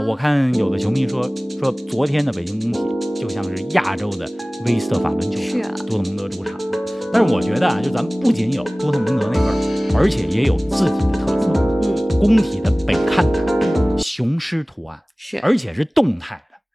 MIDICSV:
0, 0, Header, 1, 3, 480
1, 0, Start_track
1, 0, Tempo, 550459
1, 468, Time_signature, 4, 2, 24, 8
1, 12233, End_track
2, 0, Start_track
2, 0, Title_t, "Tine electric piano"
2, 0, Program_c, 0, 4
2, 455, Note_on_c, 0, 55, 70
2, 462, Note_on_c, 0, 60, 65
2, 469, Note_on_c, 0, 62, 62
2, 477, Note_on_c, 0, 64, 61
2, 482, Note_on_c, 0, 69, 78
2, 605, Control_c, 0, 64, 127
2, 2347, Note_off_c, 0, 55, 0
2, 2350, Note_off_c, 0, 60, 0
2, 2354, Note_off_c, 0, 62, 0
2, 2358, Note_off_c, 0, 64, 0
2, 2361, Note_off_c, 0, 69, 0
2, 2371, Note_on_c, 0, 56, 70
2, 2379, Note_on_c, 0, 60, 66
2, 2386, Note_on_c, 0, 62, 52
2, 2393, Note_on_c, 0, 65, 64
2, 2400, Note_on_c, 0, 70, 75
2, 2401, Control_c, 0, 64, 0
2, 2443, Note_on_c, 0, 63, 65
2, 2446, Note_off_c, 0, 62, 0
2, 2540, Control_c, 0, 64, 127
2, 3831, Note_on_c, 0, 80, 70
2, 4026, Note_off_c, 0, 56, 0
2, 4030, Note_off_c, 0, 60, 0
2, 4037, Note_off_c, 0, 65, 0
2, 4041, Note_off_c, 0, 70, 0
2, 4058, Note_off_c, 0, 63, 0
2, 4062, Note_on_c, 0, 56, 57
2, 4065, Note_on_c, 0, 60, 51
2, 4069, Note_on_c, 0, 63, 52
2, 4072, Note_on_c, 0, 65, 52
2, 4077, Note_on_c, 0, 67, 65
2, 4276, Note_off_c, 0, 80, 0
2, 4295, Note_on_c, 0, 55, 71
2, 4302, Note_on_c, 0, 59, 64
2, 4305, Note_off_c, 0, 56, 0
2, 4307, Note_off_c, 0, 60, 0
2, 4309, Note_off_c, 0, 63, 0
2, 4309, Note_on_c, 0, 61, 52
2, 4310, Note_off_c, 0, 65, 0
2, 4313, Note_off_c, 0, 67, 0
2, 4316, Note_on_c, 0, 64, 66
2, 4319, Control_c, 0, 64, 0
2, 4323, Note_on_c, 0, 69, 75
2, 4365, Note_on_c, 0, 62, 65
2, 4367, Note_off_c, 0, 61, 0
2, 4481, Control_c, 0, 64, 127
2, 5727, Note_off_c, 0, 69, 0
2, 5748, Note_on_c, 0, 69, 63
2, 5867, Note_off_c, 0, 69, 0
2, 5872, Note_on_c, 0, 73, 68
2, 5948, Note_off_c, 0, 55, 0
2, 5951, Note_off_c, 0, 59, 0
2, 5958, Note_off_c, 0, 64, 0
2, 5984, Note_off_c, 0, 62, 0
2, 6100, Note_off_c, 0, 73, 0
2, 6112, Note_on_c, 0, 71, 65
2, 6214, Note_on_c, 0, 54, 72
2, 6222, Note_on_c, 0, 59, 67
2, 6228, Note_on_c, 0, 62, 63
2, 6235, Note_on_c, 0, 64, 67
2, 6239, Control_c, 0, 64, 0
2, 6242, Note_on_c, 0, 69, 80
2, 6341, Note_off_c, 0, 71, 0
2, 6388, Control_c, 0, 64, 127
2, 7632, Note_off_c, 0, 54, 0
2, 7637, Note_off_c, 0, 59, 0
2, 7639, Note_off_c, 0, 62, 0
2, 7643, Note_off_c, 0, 64, 0
2, 7646, Note_off_c, 0, 69, 0
2, 7668, Note_on_c, 0, 69, 64
2, 7787, Note_off_c, 0, 69, 0
2, 7795, Note_on_c, 0, 71, 72
2, 7903, Note_off_c, 0, 71, 0
2, 7912, Note_on_c, 0, 73, 71
2, 8029, Note_off_c, 0, 73, 0
2, 8036, Note_on_c, 0, 74, 62
2, 8144, Note_on_c, 0, 55, 80
2, 8148, Note_on_c, 0, 60, 74
2, 8153, Note_on_c, 0, 62, 73
2, 8156, Note_on_c, 0, 64, 72
2, 8158, Control_c, 0, 64, 0
2, 8159, Note_on_c, 0, 69, 87
2, 8263, Note_off_c, 0, 74, 0
2, 8332, Control_c, 0, 64, 127
2, 8916, Note_off_c, 0, 55, 0
2, 8918, Note_off_c, 0, 60, 0
2, 8921, Note_off_c, 0, 62, 0
2, 8922, Note_off_c, 0, 64, 0
2, 8923, Note_off_c, 0, 69, 0
2, 9342, Note_on_c, 0, 55, 86
2, 9346, Note_on_c, 0, 60, 76
2, 9349, Note_on_c, 0, 62, 77
2, 9353, Note_on_c, 0, 64, 76
2, 9357, Note_on_c, 0, 67, 94
2, 9733, Note_off_c, 0, 55, 0
2, 9735, Note_off_c, 0, 60, 0
2, 9737, Note_off_c, 0, 62, 0
2, 9739, Note_off_c, 0, 64, 0
2, 9741, Note_off_c, 0, 67, 0
2, 9823, Note_on_c, 0, 55, 78
2, 9826, Note_on_c, 0, 60, 73
2, 9830, Note_on_c, 0, 62, 75
2, 9834, Note_on_c, 0, 64, 75
2, 9837, Note_on_c, 0, 69, 85
2, 10020, Note_off_c, 0, 55, 0
2, 10021, Note_off_c, 0, 60, 0
2, 10023, Note_off_c, 0, 62, 0
2, 10025, Note_off_c, 0, 64, 0
2, 10026, Note_off_c, 0, 69, 0
2, 10064, Note_on_c, 0, 56, 82
2, 10069, Note_on_c, 0, 60, 74
2, 10072, Note_on_c, 0, 63, 74
2, 10076, Note_on_c, 0, 65, 76
2, 10078, Control_c, 0, 64, 0
2, 10079, Note_on_c, 0, 70, 91
2, 10249, Control_c, 0, 64, 127
2, 10836, Note_off_c, 0, 56, 0
2, 10839, Note_off_c, 0, 60, 0
2, 10840, Note_off_c, 0, 63, 0
2, 10842, Note_off_c, 0, 65, 0
2, 10843, Note_off_c, 0, 70, 0
2, 11262, Note_on_c, 0, 56, 90
2, 11264, Note_on_c, 0, 60, 77
2, 11269, Note_on_c, 0, 63, 79
2, 11272, Note_on_c, 0, 65, 78
2, 11275, Note_on_c, 0, 70, 91
2, 11653, Note_off_c, 0, 56, 0
2, 11654, Note_off_c, 0, 60, 0
2, 11656, Note_off_c, 0, 63, 0
2, 11658, Note_off_c, 0, 65, 0
2, 11660, Note_off_c, 0, 70, 0
2, 11741, Note_on_c, 0, 56, 80
2, 11745, Note_on_c, 0, 60, 73
2, 11750, Note_on_c, 0, 63, 75
2, 11752, Note_on_c, 0, 65, 74
2, 11755, Note_on_c, 0, 70, 84
2, 11939, Note_off_c, 0, 56, 0
2, 11940, Note_off_c, 0, 60, 0
2, 11943, Note_off_c, 0, 63, 0
2, 11944, Note_off_c, 0, 65, 0
2, 11946, Note_off_c, 0, 70, 0
2, 11982, Note_on_c, 0, 55, 82
2, 11985, Note_on_c, 0, 59, 78
2, 11989, Note_on_c, 0, 62, 77
2, 11993, Note_on_c, 0, 64, 75
2, 11996, Note_on_c, 0, 69, 88
2, 11999, Control_c, 0, 64, 0
2, 12154, Control_c, 0, 64, 127
2, 12233, Note_off_c, 0, 55, 0
2, 12233, Note_off_c, 0, 59, 0
2, 12233, Note_off_c, 0, 62, 0
2, 12233, Note_off_c, 0, 64, 0
2, 12233, Note_off_c, 0, 69, 0
2, 12233, End_track
3, 0, Start_track
3, 0, Title_t, "Drums"
3, 468, Note_on_c, 9, 82, 69
3, 555, Note_off_c, 9, 82, 0
3, 708, Note_on_c, 9, 82, 84
3, 796, Note_off_c, 9, 82, 0
3, 832, Note_on_c, 9, 82, 57
3, 919, Note_off_c, 9, 82, 0
3, 950, Note_on_c, 9, 82, 72
3, 1037, Note_off_c, 9, 82, 0
3, 1071, Note_on_c, 9, 82, 51
3, 1158, Note_off_c, 9, 82, 0
3, 1189, Note_on_c, 9, 82, 90
3, 1277, Note_off_c, 9, 82, 0
3, 1309, Note_on_c, 9, 82, 60
3, 1396, Note_off_c, 9, 82, 0
3, 1431, Note_on_c, 9, 82, 73
3, 1519, Note_off_c, 9, 82, 0
3, 1548, Note_on_c, 9, 82, 50
3, 1635, Note_off_c, 9, 82, 0
3, 1670, Note_on_c, 9, 82, 85
3, 1757, Note_off_c, 9, 82, 0
3, 1796, Note_on_c, 9, 82, 48
3, 1884, Note_off_c, 9, 82, 0
3, 1910, Note_on_c, 9, 82, 62
3, 1997, Note_off_c, 9, 82, 0
3, 2031, Note_on_c, 9, 82, 58
3, 2118, Note_off_c, 9, 82, 0
3, 2152, Note_on_c, 9, 82, 95
3, 2239, Note_off_c, 9, 82, 0
3, 2274, Note_on_c, 9, 82, 51
3, 2361, Note_off_c, 9, 82, 0
3, 2388, Note_on_c, 9, 82, 68
3, 2475, Note_off_c, 9, 82, 0
3, 2628, Note_on_c, 9, 82, 84
3, 2715, Note_off_c, 9, 82, 0
3, 2753, Note_on_c, 9, 82, 57
3, 2840, Note_off_c, 9, 82, 0
3, 2871, Note_on_c, 9, 82, 75
3, 2959, Note_off_c, 9, 82, 0
3, 2993, Note_on_c, 9, 82, 51
3, 3080, Note_off_c, 9, 82, 0
3, 3112, Note_on_c, 9, 82, 89
3, 3199, Note_off_c, 9, 82, 0
3, 3229, Note_on_c, 9, 82, 62
3, 3316, Note_off_c, 9, 82, 0
3, 3354, Note_on_c, 9, 82, 72
3, 3441, Note_off_c, 9, 82, 0
3, 3470, Note_on_c, 9, 82, 49
3, 3558, Note_off_c, 9, 82, 0
3, 3592, Note_on_c, 9, 82, 84
3, 3679, Note_off_c, 9, 82, 0
3, 3719, Note_on_c, 9, 82, 51
3, 3806, Note_off_c, 9, 82, 0
3, 3833, Note_on_c, 9, 82, 62
3, 3920, Note_off_c, 9, 82, 0
3, 3951, Note_on_c, 9, 82, 59
3, 4039, Note_off_c, 9, 82, 0
3, 4072, Note_on_c, 9, 82, 100
3, 4159, Note_off_c, 9, 82, 0
3, 4194, Note_on_c, 9, 82, 51
3, 4281, Note_off_c, 9, 82, 0
3, 4308, Note_on_c, 9, 82, 72
3, 4395, Note_off_c, 9, 82, 0
3, 4548, Note_on_c, 9, 82, 84
3, 4636, Note_off_c, 9, 82, 0
3, 4674, Note_on_c, 9, 82, 58
3, 4761, Note_off_c, 9, 82, 0
3, 4792, Note_on_c, 9, 82, 73
3, 4879, Note_off_c, 9, 82, 0
3, 4913, Note_on_c, 9, 82, 50
3, 5000, Note_off_c, 9, 82, 0
3, 5033, Note_on_c, 9, 82, 86
3, 5120, Note_off_c, 9, 82, 0
3, 5150, Note_on_c, 9, 82, 63
3, 5238, Note_off_c, 9, 82, 0
3, 5274, Note_on_c, 9, 82, 74
3, 5361, Note_off_c, 9, 82, 0
3, 5390, Note_on_c, 9, 82, 48
3, 5477, Note_off_c, 9, 82, 0
3, 5511, Note_on_c, 9, 82, 84
3, 5599, Note_off_c, 9, 82, 0
3, 5635, Note_on_c, 9, 37, 82
3, 5639, Note_on_c, 9, 82, 50
3, 5722, Note_off_c, 9, 37, 0
3, 5726, Note_off_c, 9, 82, 0
3, 5753, Note_on_c, 9, 82, 64
3, 5841, Note_off_c, 9, 82, 0
3, 5870, Note_on_c, 9, 37, 92
3, 5871, Note_on_c, 9, 82, 59
3, 5957, Note_off_c, 9, 37, 0
3, 5958, Note_off_c, 9, 82, 0
3, 5992, Note_on_c, 9, 82, 99
3, 6079, Note_off_c, 9, 82, 0
3, 6116, Note_on_c, 9, 82, 52
3, 6203, Note_off_c, 9, 82, 0
3, 6229, Note_on_c, 9, 82, 74
3, 6316, Note_off_c, 9, 82, 0
3, 6348, Note_on_c, 9, 82, 49
3, 6435, Note_off_c, 9, 82, 0
3, 6469, Note_on_c, 9, 82, 79
3, 6556, Note_off_c, 9, 82, 0
3, 6592, Note_on_c, 9, 82, 59
3, 6680, Note_off_c, 9, 82, 0
3, 6712, Note_on_c, 9, 82, 75
3, 6799, Note_off_c, 9, 82, 0
3, 6833, Note_on_c, 9, 82, 51
3, 6920, Note_off_c, 9, 82, 0
3, 6952, Note_on_c, 9, 82, 91
3, 7039, Note_off_c, 9, 82, 0
3, 7069, Note_on_c, 9, 82, 64
3, 7157, Note_off_c, 9, 82, 0
3, 7194, Note_on_c, 9, 82, 76
3, 7281, Note_off_c, 9, 82, 0
3, 7310, Note_on_c, 9, 82, 50
3, 7397, Note_off_c, 9, 82, 0
3, 7430, Note_on_c, 9, 82, 90
3, 7517, Note_off_c, 9, 82, 0
3, 7553, Note_on_c, 9, 37, 90
3, 7556, Note_on_c, 9, 82, 49
3, 7640, Note_off_c, 9, 37, 0
3, 7644, Note_off_c, 9, 82, 0
3, 7672, Note_on_c, 9, 82, 63
3, 7759, Note_off_c, 9, 82, 0
3, 7790, Note_on_c, 9, 37, 91
3, 7791, Note_on_c, 9, 82, 59
3, 7877, Note_off_c, 9, 37, 0
3, 7878, Note_off_c, 9, 82, 0
3, 7906, Note_on_c, 9, 37, 88
3, 7911, Note_on_c, 9, 82, 98
3, 7993, Note_off_c, 9, 37, 0
3, 7998, Note_off_c, 9, 82, 0
3, 8032, Note_on_c, 9, 37, 90
3, 8035, Note_on_c, 9, 82, 51
3, 8119, Note_off_c, 9, 37, 0
3, 8122, Note_off_c, 9, 82, 0
3, 8148, Note_on_c, 9, 49, 93
3, 8148, Note_on_c, 9, 82, 73
3, 8149, Note_on_c, 9, 36, 107
3, 8235, Note_off_c, 9, 49, 0
3, 8235, Note_off_c, 9, 82, 0
3, 8236, Note_off_c, 9, 36, 0
3, 8389, Note_on_c, 9, 82, 86
3, 8476, Note_off_c, 9, 82, 0
3, 8513, Note_on_c, 9, 82, 60
3, 8600, Note_off_c, 9, 82, 0
3, 8629, Note_on_c, 9, 36, 96
3, 8632, Note_on_c, 9, 82, 77
3, 8716, Note_off_c, 9, 36, 0
3, 8719, Note_off_c, 9, 82, 0
3, 8752, Note_on_c, 9, 82, 52
3, 8839, Note_off_c, 9, 82, 0
3, 8871, Note_on_c, 9, 82, 89
3, 8958, Note_off_c, 9, 82, 0
3, 8990, Note_on_c, 9, 82, 65
3, 9077, Note_off_c, 9, 82, 0
3, 9108, Note_on_c, 9, 36, 112
3, 9114, Note_on_c, 9, 82, 78
3, 9196, Note_off_c, 9, 36, 0
3, 9201, Note_off_c, 9, 82, 0
3, 9231, Note_on_c, 9, 82, 52
3, 9318, Note_off_c, 9, 82, 0
3, 9352, Note_on_c, 9, 82, 89
3, 9439, Note_off_c, 9, 82, 0
3, 9475, Note_on_c, 9, 37, 89
3, 9479, Note_on_c, 9, 82, 50
3, 9563, Note_off_c, 9, 37, 0
3, 9566, Note_off_c, 9, 82, 0
3, 9588, Note_on_c, 9, 36, 96
3, 9594, Note_on_c, 9, 82, 63
3, 9675, Note_off_c, 9, 36, 0
3, 9681, Note_off_c, 9, 82, 0
3, 9712, Note_on_c, 9, 37, 91
3, 9713, Note_on_c, 9, 82, 61
3, 9799, Note_off_c, 9, 37, 0
3, 9800, Note_off_c, 9, 82, 0
3, 9833, Note_on_c, 9, 82, 102
3, 9920, Note_off_c, 9, 82, 0
3, 9955, Note_on_c, 9, 45, 87
3, 9958, Note_on_c, 9, 82, 52
3, 10042, Note_off_c, 9, 45, 0
3, 10045, Note_off_c, 9, 82, 0
3, 10069, Note_on_c, 9, 36, 106
3, 10069, Note_on_c, 9, 82, 76
3, 10156, Note_off_c, 9, 82, 0
3, 10157, Note_off_c, 9, 36, 0
3, 10312, Note_on_c, 9, 82, 81
3, 10400, Note_off_c, 9, 82, 0
3, 10435, Note_on_c, 9, 82, 58
3, 10522, Note_off_c, 9, 82, 0
3, 10550, Note_on_c, 9, 36, 93
3, 10554, Note_on_c, 9, 82, 78
3, 10637, Note_off_c, 9, 36, 0
3, 10641, Note_off_c, 9, 82, 0
3, 10675, Note_on_c, 9, 82, 52
3, 10762, Note_off_c, 9, 82, 0
3, 10791, Note_on_c, 9, 37, 97
3, 10795, Note_on_c, 9, 82, 90
3, 10878, Note_off_c, 9, 37, 0
3, 10882, Note_off_c, 9, 82, 0
3, 10912, Note_on_c, 9, 82, 65
3, 10999, Note_off_c, 9, 82, 0
3, 11029, Note_on_c, 9, 36, 113
3, 11036, Note_on_c, 9, 82, 77
3, 11117, Note_off_c, 9, 36, 0
3, 11124, Note_off_c, 9, 82, 0
3, 11153, Note_on_c, 9, 82, 52
3, 11240, Note_off_c, 9, 82, 0
3, 11276, Note_on_c, 9, 38, 66
3, 11276, Note_on_c, 9, 82, 93
3, 11363, Note_off_c, 9, 38, 0
3, 11363, Note_off_c, 9, 82, 0
3, 11398, Note_on_c, 9, 37, 92
3, 11402, Note_on_c, 9, 82, 51
3, 11485, Note_off_c, 9, 37, 0
3, 11489, Note_off_c, 9, 82, 0
3, 11509, Note_on_c, 9, 36, 91
3, 11516, Note_on_c, 9, 82, 64
3, 11596, Note_off_c, 9, 36, 0
3, 11604, Note_off_c, 9, 82, 0
3, 11634, Note_on_c, 9, 37, 95
3, 11635, Note_on_c, 9, 82, 61
3, 11722, Note_off_c, 9, 37, 0
3, 11722, Note_off_c, 9, 82, 0
3, 11751, Note_on_c, 9, 37, 92
3, 11755, Note_on_c, 9, 82, 99
3, 11838, Note_off_c, 9, 37, 0
3, 11843, Note_off_c, 9, 82, 0
3, 11876, Note_on_c, 9, 37, 95
3, 11876, Note_on_c, 9, 38, 71
3, 11876, Note_on_c, 9, 45, 86
3, 11879, Note_on_c, 9, 82, 54
3, 11963, Note_off_c, 9, 37, 0
3, 11963, Note_off_c, 9, 38, 0
3, 11963, Note_off_c, 9, 45, 0
3, 11966, Note_off_c, 9, 82, 0
3, 11990, Note_on_c, 9, 36, 107
3, 11991, Note_on_c, 9, 82, 72
3, 12077, Note_off_c, 9, 36, 0
3, 12079, Note_off_c, 9, 82, 0
3, 12233, End_track
0, 0, End_of_file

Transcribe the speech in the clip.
嗯我看有的球迷说说昨天的北京工体就像是亚洲的威斯特法伦球场，是啊多特蒙德主场嘛。但是我觉得啊，就咱们不仅有多特蒙德那味儿，而且也有自己的特色。嗯，工体的北看台雄狮图案，是，而且是动态的。